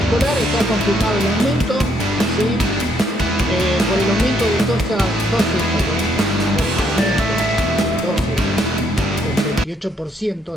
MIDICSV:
0, 0, Header, 1, 8, 480
1, 0, Start_track
1, 0, Tempo, 398936
1, 250, Time_signature, 4, 2, 24, 8
1, 11599, End_track
2, 0, Start_track
2, 0, Title_t, "Lead electric guitar"
2, 0, Program_c, 0, 29
2, 8174, Note_on_c, 0, 67, 80
2, 8404, Note_off_c, 0, 67, 0
2, 8409, Note_on_c, 0, 74, 85
2, 8656, Note_off_c, 0, 74, 0
2, 8656, Note_on_c, 0, 76, 83
2, 8885, Note_off_c, 0, 76, 0
2, 8899, Note_on_c, 0, 76, 105
2, 9825, Note_off_c, 0, 76, 0
2, 11599, End_track
3, 0, Start_track
3, 0, Title_t, "Distorted electric guitar"
3, 0, Program_c, 1, 30
3, 7, Note_on_c, 1, 43, 88
3, 8, Note_on_c, 1, 50, 98
3, 18, Note_on_c, 1, 55, 96
3, 241, Note_off_c, 1, 43, 0
3, 242, Note_off_c, 1, 50, 0
3, 247, Note_off_c, 1, 55, 0
3, 249, Note_on_c, 1, 40, 90
3, 252, Note_on_c, 1, 47, 96
3, 260, Note_on_c, 1, 52, 109
3, 471, Note_off_c, 1, 47, 0
3, 472, Note_off_c, 1, 52, 0
3, 476, Note_on_c, 1, 50, 89
3, 477, Note_on_c, 1, 57, 105
3, 482, Note_off_c, 1, 40, 0
3, 484, Note_on_c, 1, 62, 102
3, 713, Note_off_c, 1, 50, 0
3, 716, Note_off_c, 1, 57, 0
3, 718, Note_on_c, 1, 46, 89
3, 719, Note_off_c, 1, 62, 0
3, 729, Note_on_c, 1, 53, 87
3, 731, Note_on_c, 1, 58, 103
3, 946, Note_off_c, 1, 46, 0
3, 951, Note_on_c, 1, 45, 102
3, 954, Note_off_c, 1, 53, 0
3, 958, Note_off_c, 1, 58, 0
3, 959, Note_on_c, 1, 52, 108
3, 962, Note_on_c, 1, 57, 97
3, 1432, Note_off_c, 1, 45, 0
3, 1436, Note_off_c, 1, 52, 0
3, 1438, Note_off_c, 1, 57, 0
3, 1447, Note_on_c, 1, 40, 99
3, 1457, Note_on_c, 1, 47, 93
3, 1461, Note_on_c, 1, 52, 101
3, 1680, Note_off_c, 1, 40, 0
3, 1685, Note_off_c, 1, 47, 0
3, 1687, Note_off_c, 1, 52, 0
3, 1703, Note_on_c, 1, 40, 68
3, 1707, Note_on_c, 1, 47, 80
3, 1887, Note_off_c, 1, 40, 0
3, 1889, Note_off_c, 1, 47, 0
3, 2171, Note_on_c, 1, 40, 66
3, 2174, Note_on_c, 1, 47, 72
3, 2361, Note_off_c, 1, 40, 0
3, 2363, Note_off_c, 1, 47, 0
3, 2403, Note_on_c, 1, 43, 95
3, 2411, Note_on_c, 1, 50, 102
3, 2417, Note_on_c, 1, 55, 96
3, 2638, Note_off_c, 1, 43, 0
3, 2642, Note_off_c, 1, 50, 0
3, 2645, Note_off_c, 1, 55, 0
3, 2655, Note_on_c, 1, 40, 101
3, 2664, Note_on_c, 1, 47, 93
3, 2668, Note_on_c, 1, 52, 85
3, 2863, Note_off_c, 1, 40, 0
3, 2877, Note_off_c, 1, 47, 0
3, 2877, Note_on_c, 1, 40, 80
3, 2890, Note_off_c, 1, 52, 0
3, 2892, Note_on_c, 1, 47, 76
3, 3074, Note_off_c, 1, 40, 0
3, 3081, Note_off_c, 1, 47, 0
3, 3123, Note_on_c, 1, 43, 86
3, 3131, Note_on_c, 1, 50, 98
3, 3131, Note_on_c, 1, 55, 110
3, 3357, Note_off_c, 1, 43, 0
3, 3362, Note_off_c, 1, 50, 0
3, 3362, Note_off_c, 1, 55, 0
3, 3362, Note_on_c, 1, 40, 62
3, 3368, Note_on_c, 1, 47, 72
3, 3556, Note_off_c, 1, 40, 0
3, 3559, Note_off_c, 1, 47, 0
3, 3845, Note_on_c, 1, 52, 94
3, 3854, Note_on_c, 1, 59, 103
3, 3856, Note_on_c, 1, 64, 102
3, 4078, Note_off_c, 1, 52, 0
3, 4083, Note_off_c, 1, 59, 0
3, 4084, Note_off_c, 1, 64, 0
3, 4094, Note_on_c, 1, 40, 89
3, 4097, Note_on_c, 1, 52, 96
3, 4098, Note_on_c, 1, 47, 104
3, 4323, Note_off_c, 1, 40, 0
3, 4324, Note_off_c, 1, 52, 0
3, 4325, Note_off_c, 1, 47, 0
3, 4329, Note_on_c, 1, 50, 91
3, 4337, Note_on_c, 1, 57, 99
3, 4343, Note_on_c, 1, 62, 104
3, 4559, Note_off_c, 1, 50, 0
3, 4564, Note_off_c, 1, 57, 0
3, 4564, Note_on_c, 1, 46, 88
3, 4567, Note_off_c, 1, 62, 0
3, 4572, Note_on_c, 1, 53, 88
3, 4575, Note_on_c, 1, 58, 87
3, 4798, Note_off_c, 1, 46, 0
3, 4802, Note_off_c, 1, 53, 0
3, 4804, Note_off_c, 1, 58, 0
3, 4812, Note_on_c, 1, 45, 106
3, 4818, Note_on_c, 1, 52, 115
3, 4823, Note_on_c, 1, 57, 108
3, 5282, Note_off_c, 1, 45, 0
3, 5285, Note_off_c, 1, 52, 0
3, 5287, Note_off_c, 1, 57, 0
3, 5297, Note_on_c, 1, 40, 104
3, 5299, Note_on_c, 1, 47, 99
3, 5308, Note_on_c, 1, 52, 99
3, 5519, Note_off_c, 1, 40, 0
3, 5525, Note_off_c, 1, 47, 0
3, 5530, Note_off_c, 1, 52, 0
3, 5534, Note_on_c, 1, 40, 68
3, 5540, Note_on_c, 1, 47, 69
3, 5722, Note_off_c, 1, 40, 0
3, 5725, Note_off_c, 1, 47, 0
3, 6004, Note_on_c, 1, 45, 96
3, 6012, Note_on_c, 1, 52, 107
3, 6014, Note_on_c, 1, 57, 90
3, 6478, Note_off_c, 1, 45, 0
3, 6482, Note_off_c, 1, 52, 0
3, 6483, Note_off_c, 1, 57, 0
3, 6488, Note_on_c, 1, 40, 97
3, 6498, Note_on_c, 1, 47, 98
3, 6503, Note_on_c, 1, 52, 110
3, 6720, Note_off_c, 1, 40, 0
3, 6724, Note_off_c, 1, 52, 0
3, 6726, Note_off_c, 1, 47, 0
3, 6735, Note_on_c, 1, 59, 99
3, 6738, Note_on_c, 1, 52, 97
3, 6744, Note_on_c, 1, 64, 103
3, 6964, Note_off_c, 1, 59, 0
3, 6966, Note_off_c, 1, 52, 0
3, 6968, Note_off_c, 1, 64, 0
3, 6987, Note_on_c, 1, 40, 92
3, 6987, Note_on_c, 1, 47, 87
3, 6997, Note_on_c, 1, 52, 98
3, 7449, Note_off_c, 1, 40, 0
3, 7450, Note_off_c, 1, 47, 0
3, 7454, Note_on_c, 1, 43, 99
3, 7455, Note_off_c, 1, 52, 0
3, 7457, Note_on_c, 1, 50, 96
3, 7466, Note_on_c, 1, 55, 95
3, 7916, Note_off_c, 1, 43, 0
3, 7921, Note_off_c, 1, 50, 0
3, 7921, Note_on_c, 1, 40, 87
3, 7926, Note_on_c, 1, 47, 86
3, 7929, Note_off_c, 1, 55, 0
3, 7934, Note_on_c, 1, 52, 93
3, 8157, Note_off_c, 1, 40, 0
3, 8160, Note_off_c, 1, 47, 0
3, 8164, Note_off_c, 1, 52, 0
3, 8167, Note_on_c, 1, 50, 94
3, 8179, Note_on_c, 1, 62, 90
3, 8181, Note_on_c, 1, 57, 99
3, 8388, Note_off_c, 1, 50, 0
3, 8391, Note_off_c, 1, 57, 0
3, 8393, Note_on_c, 1, 46, 88
3, 8396, Note_off_c, 1, 62, 0
3, 8396, Note_on_c, 1, 53, 97
3, 8401, Note_on_c, 1, 58, 101
3, 8633, Note_off_c, 1, 46, 0
3, 8635, Note_off_c, 1, 53, 0
3, 8637, Note_off_c, 1, 58, 0
3, 8645, Note_on_c, 1, 45, 97
3, 8650, Note_on_c, 1, 57, 101
3, 8653, Note_on_c, 1, 52, 100
3, 9119, Note_off_c, 1, 45, 0
3, 9122, Note_off_c, 1, 57, 0
3, 9123, Note_off_c, 1, 52, 0
3, 9127, Note_on_c, 1, 40, 88
3, 9127, Note_on_c, 1, 47, 94
3, 9136, Note_on_c, 1, 52, 101
3, 9348, Note_off_c, 1, 40, 0
3, 9353, Note_off_c, 1, 47, 0
3, 9362, Note_on_c, 1, 40, 71
3, 9365, Note_off_c, 1, 52, 0
3, 9368, Note_on_c, 1, 47, 70
3, 9557, Note_off_c, 1, 40, 0
3, 9560, Note_off_c, 1, 47, 0
3, 9837, Note_on_c, 1, 40, 65
3, 9847, Note_on_c, 1, 47, 73
3, 10035, Note_off_c, 1, 40, 0
3, 10040, Note_off_c, 1, 47, 0
3, 10085, Note_on_c, 1, 43, 82
3, 10092, Note_on_c, 1, 55, 84
3, 10093, Note_on_c, 1, 50, 84
3, 10305, Note_off_c, 1, 43, 0
3, 10310, Note_on_c, 1, 40, 94
3, 10314, Note_off_c, 1, 50, 0
3, 10319, Note_on_c, 1, 47, 97
3, 10322, Note_off_c, 1, 55, 0
3, 10327, Note_on_c, 1, 52, 95
3, 10544, Note_off_c, 1, 40, 0
3, 10545, Note_off_c, 1, 47, 0
3, 10558, Note_on_c, 1, 40, 79
3, 10560, Note_off_c, 1, 52, 0
3, 10560, Note_on_c, 1, 47, 79
3, 10755, Note_off_c, 1, 40, 0
3, 10756, Note_off_c, 1, 47, 0
3, 10780, Note_on_c, 1, 43, 86
3, 10790, Note_on_c, 1, 50, 96
3, 10792, Note_on_c, 1, 55, 99
3, 11026, Note_off_c, 1, 43, 0
3, 11031, Note_off_c, 1, 50, 0
3, 11032, Note_off_c, 1, 55, 0
3, 11039, Note_on_c, 1, 40, 63
3, 11047, Note_on_c, 1, 47, 80
3, 11235, Note_off_c, 1, 40, 0
3, 11239, Note_off_c, 1, 47, 0
3, 11525, Note_on_c, 1, 52, 91
3, 11528, Note_on_c, 1, 59, 107
3, 11533, Note_on_c, 1, 64, 103
3, 11599, Note_off_c, 1, 52, 0
3, 11599, Note_off_c, 1, 59, 0
3, 11599, Note_off_c, 1, 64, 0
3, 11599, End_track
4, 0, Start_track
4, 0, Title_t, "Picked electric bass"
4, 0, Program_c, 2, 34
4, 7, Note_on_c, 2, 31, 84
4, 232, Note_off_c, 2, 31, 0
4, 255, Note_on_c, 2, 28, 90
4, 476, Note_off_c, 2, 28, 0
4, 484, Note_on_c, 2, 38, 96
4, 710, Note_off_c, 2, 38, 0
4, 716, Note_on_c, 2, 34, 82
4, 945, Note_off_c, 2, 34, 0
4, 959, Note_on_c, 2, 33, 94
4, 1409, Note_off_c, 2, 33, 0
4, 1438, Note_on_c, 2, 28, 92
4, 1663, Note_off_c, 2, 28, 0
4, 1670, Note_on_c, 2, 28, 72
4, 1902, Note_off_c, 2, 28, 0
4, 2169, Note_on_c, 2, 28, 82
4, 2386, Note_off_c, 2, 28, 0
4, 2393, Note_on_c, 2, 31, 88
4, 2617, Note_off_c, 2, 31, 0
4, 2624, Note_on_c, 2, 28, 84
4, 2858, Note_off_c, 2, 28, 0
4, 2880, Note_on_c, 2, 28, 82
4, 3106, Note_off_c, 2, 28, 0
4, 3127, Note_on_c, 2, 31, 95
4, 3350, Note_off_c, 2, 31, 0
4, 3373, Note_on_c, 2, 28, 67
4, 3593, Note_off_c, 2, 28, 0
4, 3843, Note_on_c, 2, 40, 92
4, 4067, Note_off_c, 2, 40, 0
4, 4083, Note_on_c, 2, 28, 93
4, 4307, Note_off_c, 2, 28, 0
4, 4340, Note_on_c, 2, 38, 106
4, 4557, Note_off_c, 2, 38, 0
4, 4567, Note_on_c, 2, 34, 79
4, 4790, Note_off_c, 2, 34, 0
4, 4808, Note_on_c, 2, 33, 89
4, 5254, Note_off_c, 2, 33, 0
4, 5279, Note_on_c, 2, 28, 87
4, 5506, Note_off_c, 2, 28, 0
4, 5520, Note_on_c, 2, 28, 73
4, 5746, Note_off_c, 2, 28, 0
4, 6014, Note_on_c, 2, 33, 95
4, 6457, Note_off_c, 2, 33, 0
4, 6481, Note_on_c, 2, 28, 73
4, 6707, Note_off_c, 2, 28, 0
4, 6724, Note_on_c, 2, 40, 99
4, 6948, Note_off_c, 2, 40, 0
4, 6972, Note_on_c, 2, 28, 93
4, 7417, Note_off_c, 2, 28, 0
4, 7444, Note_on_c, 2, 31, 86
4, 7892, Note_off_c, 2, 31, 0
4, 7929, Note_on_c, 2, 28, 86
4, 8152, Note_off_c, 2, 28, 0
4, 8167, Note_on_c, 2, 38, 101
4, 8391, Note_off_c, 2, 38, 0
4, 8402, Note_on_c, 2, 34, 78
4, 8628, Note_off_c, 2, 34, 0
4, 8641, Note_on_c, 2, 33, 94
4, 9091, Note_off_c, 2, 33, 0
4, 9122, Note_on_c, 2, 28, 88
4, 9348, Note_off_c, 2, 28, 0
4, 9354, Note_on_c, 2, 28, 71
4, 9584, Note_off_c, 2, 28, 0
4, 9843, Note_on_c, 2, 28, 80
4, 10069, Note_off_c, 2, 28, 0
4, 10077, Note_on_c, 2, 31, 98
4, 10305, Note_off_c, 2, 31, 0
4, 10312, Note_on_c, 2, 28, 82
4, 10543, Note_off_c, 2, 28, 0
4, 10563, Note_on_c, 2, 28, 77
4, 10788, Note_off_c, 2, 28, 0
4, 10800, Note_on_c, 2, 31, 89
4, 11027, Note_off_c, 2, 31, 0
4, 11037, Note_on_c, 2, 28, 75
4, 11265, Note_off_c, 2, 28, 0
4, 11514, Note_on_c, 2, 40, 83
4, 11599, Note_off_c, 2, 40, 0
4, 11599, End_track
5, 0, Start_track
5, 0, Title_t, "Muted distorted electric guitar strokes"
5, 1938, Note_on_c, 9, 29, 63
5, 2058, Note_off_c, 9, 29, 0
5, 3601, Note_on_c, 9, 29, 62
5, 3722, Note_off_c, 9, 29, 0
5, 5776, Note_on_c, 9, 29, 58
5, 5897, Note_off_c, 9, 29, 0
5, 9606, Note_on_c, 9, 29, 56
5, 9727, Note_off_c, 9, 29, 0
5, 11284, Note_on_c, 9, 29, 69
5, 11405, Note_off_c, 9, 29, 0
5, 11599, End_track
6, 0, Start_track
6, 0, Title_t, "Muted overdriven electric guitar strokes"
6, 1936, Note_on_c, 9, 29, 63
6, 2056, Note_off_c, 9, 29, 0
6, 3623, Note_on_c, 9, 29, 58
6, 3744, Note_off_c, 9, 29, 0
6, 5777, Note_on_c, 9, 29, 60
6, 5897, Note_off_c, 9, 29, 0
6, 9598, Note_on_c, 9, 29, 59
6, 9718, Note_off_c, 9, 29, 0
6, 11285, Note_on_c, 9, 29, 66
6, 11406, Note_off_c, 9, 29, 0
6, 11599, End_track
7, 0, Start_track
7, 0, Title_t, "Muted picked electric bass strokes"
7, 1932, Note_on_c, 9, 29, 39
7, 2053, Note_off_c, 9, 29, 0
7, 3610, Note_on_c, 9, 29, 42
7, 3731, Note_off_c, 9, 29, 0
7, 5769, Note_on_c, 9, 29, 39
7, 5890, Note_off_c, 9, 29, 0
7, 9599, Note_on_c, 9, 29, 41
7, 9719, Note_off_c, 9, 29, 0
7, 11274, Note_on_c, 9, 29, 42
7, 11395, Note_off_c, 9, 29, 0
7, 11599, End_track
8, 0, Start_track
8, 0, Title_t, "Drums"
8, 16, Note_on_c, 9, 43, 74
8, 137, Note_off_c, 9, 43, 0
8, 247, Note_on_c, 9, 49, 114
8, 252, Note_on_c, 9, 36, 125
8, 367, Note_off_c, 9, 49, 0
8, 372, Note_off_c, 9, 36, 0
8, 485, Note_on_c, 9, 51, 60
8, 606, Note_off_c, 9, 51, 0
8, 724, Note_on_c, 9, 51, 96
8, 726, Note_on_c, 9, 38, 120
8, 844, Note_off_c, 9, 51, 0
8, 846, Note_off_c, 9, 38, 0
8, 970, Note_on_c, 9, 51, 68
8, 1091, Note_off_c, 9, 51, 0
8, 1208, Note_on_c, 9, 51, 111
8, 1210, Note_on_c, 9, 36, 90
8, 1328, Note_off_c, 9, 51, 0
8, 1330, Note_off_c, 9, 36, 0
8, 1450, Note_on_c, 9, 51, 71
8, 1570, Note_off_c, 9, 51, 0
8, 1684, Note_on_c, 9, 51, 91
8, 1686, Note_on_c, 9, 38, 103
8, 1804, Note_off_c, 9, 51, 0
8, 1807, Note_off_c, 9, 38, 0
8, 1930, Note_on_c, 9, 36, 81
8, 1930, Note_on_c, 9, 51, 73
8, 2050, Note_off_c, 9, 36, 0
8, 2050, Note_off_c, 9, 51, 0
8, 2169, Note_on_c, 9, 51, 105
8, 2170, Note_on_c, 9, 36, 106
8, 2289, Note_off_c, 9, 51, 0
8, 2290, Note_off_c, 9, 36, 0
8, 2408, Note_on_c, 9, 51, 69
8, 2528, Note_off_c, 9, 51, 0
8, 2648, Note_on_c, 9, 51, 105
8, 2650, Note_on_c, 9, 38, 119
8, 2768, Note_off_c, 9, 51, 0
8, 2771, Note_off_c, 9, 38, 0
8, 2891, Note_on_c, 9, 51, 66
8, 3011, Note_off_c, 9, 51, 0
8, 3129, Note_on_c, 9, 36, 94
8, 3132, Note_on_c, 9, 51, 109
8, 3249, Note_off_c, 9, 36, 0
8, 3252, Note_off_c, 9, 51, 0
8, 3368, Note_on_c, 9, 51, 78
8, 3488, Note_off_c, 9, 51, 0
8, 3601, Note_on_c, 9, 51, 87
8, 3604, Note_on_c, 9, 38, 108
8, 3722, Note_off_c, 9, 51, 0
8, 3724, Note_off_c, 9, 38, 0
8, 3845, Note_on_c, 9, 51, 68
8, 3846, Note_on_c, 9, 36, 80
8, 3965, Note_off_c, 9, 51, 0
8, 3966, Note_off_c, 9, 36, 0
8, 4080, Note_on_c, 9, 51, 94
8, 4086, Note_on_c, 9, 36, 106
8, 4201, Note_off_c, 9, 51, 0
8, 4207, Note_off_c, 9, 36, 0
8, 4326, Note_on_c, 9, 51, 60
8, 4446, Note_off_c, 9, 51, 0
8, 4568, Note_on_c, 9, 51, 92
8, 4570, Note_on_c, 9, 38, 121
8, 4688, Note_off_c, 9, 51, 0
8, 4691, Note_off_c, 9, 38, 0
8, 4810, Note_on_c, 9, 51, 66
8, 4930, Note_off_c, 9, 51, 0
8, 5049, Note_on_c, 9, 51, 102
8, 5051, Note_on_c, 9, 36, 103
8, 5169, Note_off_c, 9, 51, 0
8, 5171, Note_off_c, 9, 36, 0
8, 5286, Note_on_c, 9, 51, 81
8, 5406, Note_off_c, 9, 51, 0
8, 5528, Note_on_c, 9, 51, 95
8, 5530, Note_on_c, 9, 38, 99
8, 5648, Note_off_c, 9, 51, 0
8, 5651, Note_off_c, 9, 38, 0
8, 5771, Note_on_c, 9, 36, 89
8, 5772, Note_on_c, 9, 51, 72
8, 5891, Note_off_c, 9, 36, 0
8, 5893, Note_off_c, 9, 51, 0
8, 6009, Note_on_c, 9, 51, 107
8, 6012, Note_on_c, 9, 36, 109
8, 6130, Note_off_c, 9, 51, 0
8, 6132, Note_off_c, 9, 36, 0
8, 6253, Note_on_c, 9, 51, 68
8, 6373, Note_off_c, 9, 51, 0
8, 6487, Note_on_c, 9, 51, 116
8, 6490, Note_on_c, 9, 38, 120
8, 6608, Note_off_c, 9, 51, 0
8, 6610, Note_off_c, 9, 38, 0
8, 6729, Note_on_c, 9, 51, 79
8, 6849, Note_off_c, 9, 51, 0
8, 6971, Note_on_c, 9, 51, 105
8, 6972, Note_on_c, 9, 36, 92
8, 7092, Note_off_c, 9, 36, 0
8, 7092, Note_off_c, 9, 51, 0
8, 7206, Note_on_c, 9, 51, 81
8, 7327, Note_off_c, 9, 51, 0
8, 7444, Note_on_c, 9, 51, 89
8, 7446, Note_on_c, 9, 38, 107
8, 7564, Note_off_c, 9, 51, 0
8, 7567, Note_off_c, 9, 38, 0
8, 7577, Note_on_c, 9, 38, 34
8, 7686, Note_off_c, 9, 38, 0
8, 7686, Note_on_c, 9, 38, 57
8, 7807, Note_off_c, 9, 38, 0
8, 7921, Note_on_c, 9, 49, 118
8, 7925, Note_on_c, 9, 36, 108
8, 8041, Note_off_c, 9, 49, 0
8, 8046, Note_off_c, 9, 36, 0
8, 8164, Note_on_c, 9, 36, 107
8, 8164, Note_on_c, 9, 51, 64
8, 8279, Note_on_c, 9, 38, 34
8, 8284, Note_off_c, 9, 36, 0
8, 8284, Note_off_c, 9, 51, 0
8, 8396, Note_on_c, 9, 51, 103
8, 8398, Note_off_c, 9, 38, 0
8, 8398, Note_on_c, 9, 38, 127
8, 8516, Note_off_c, 9, 51, 0
8, 8519, Note_off_c, 9, 38, 0
8, 8640, Note_on_c, 9, 51, 73
8, 8642, Note_on_c, 9, 36, 101
8, 8761, Note_off_c, 9, 51, 0
8, 8763, Note_off_c, 9, 36, 0
8, 8881, Note_on_c, 9, 51, 114
8, 9001, Note_off_c, 9, 51, 0
8, 9124, Note_on_c, 9, 36, 106
8, 9124, Note_on_c, 9, 51, 74
8, 9244, Note_off_c, 9, 36, 0
8, 9245, Note_off_c, 9, 51, 0
8, 9364, Note_on_c, 9, 51, 95
8, 9367, Note_on_c, 9, 38, 95
8, 9484, Note_off_c, 9, 51, 0
8, 9487, Note_off_c, 9, 38, 0
8, 9607, Note_on_c, 9, 51, 76
8, 9727, Note_off_c, 9, 51, 0
8, 9837, Note_on_c, 9, 51, 105
8, 9841, Note_on_c, 9, 36, 96
8, 9957, Note_off_c, 9, 51, 0
8, 9962, Note_off_c, 9, 36, 0
8, 10078, Note_on_c, 9, 51, 76
8, 10081, Note_on_c, 9, 36, 103
8, 10198, Note_off_c, 9, 51, 0
8, 10201, Note_off_c, 9, 36, 0
8, 10323, Note_on_c, 9, 51, 110
8, 10325, Note_on_c, 9, 38, 120
8, 10443, Note_off_c, 9, 51, 0
8, 10446, Note_off_c, 9, 38, 0
8, 10563, Note_on_c, 9, 51, 74
8, 10683, Note_off_c, 9, 51, 0
8, 10799, Note_on_c, 9, 51, 101
8, 10801, Note_on_c, 9, 36, 115
8, 10920, Note_off_c, 9, 51, 0
8, 10922, Note_off_c, 9, 36, 0
8, 11037, Note_on_c, 9, 51, 78
8, 11158, Note_off_c, 9, 51, 0
8, 11275, Note_on_c, 9, 51, 93
8, 11277, Note_on_c, 9, 38, 99
8, 11395, Note_off_c, 9, 51, 0
8, 11398, Note_off_c, 9, 38, 0
8, 11404, Note_on_c, 9, 38, 33
8, 11518, Note_on_c, 9, 51, 68
8, 11521, Note_on_c, 9, 36, 98
8, 11524, Note_off_c, 9, 38, 0
8, 11599, Note_off_c, 9, 36, 0
8, 11599, Note_off_c, 9, 51, 0
8, 11599, End_track
0, 0, End_of_file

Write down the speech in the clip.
escolar está confirmado el aumento, ¿sí? Eh, por el aumento del 12, 12, perdón, por el aumento del 12 con 28%